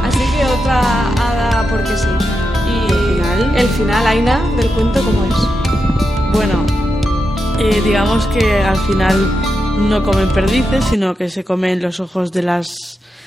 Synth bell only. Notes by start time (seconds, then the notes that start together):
0.16 B5
0.44 C6
0.50 B5
0.85 C6
1.53 G6
2.92 F6
3.95 C6
4.30 B5
5.34 D6
5.68 E6
7.06 D6
8.09 C6
8.43 D6
8.77 E6
9.12 F6
9.46 D6
10.86 C6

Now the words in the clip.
Así que otra hada porque sí. Y, ¿Y el final? El final, Aina, del cuento, ¿cómo es? Bueno, eh, digamos que al final no comen perdices, sino que se comen los ojos de las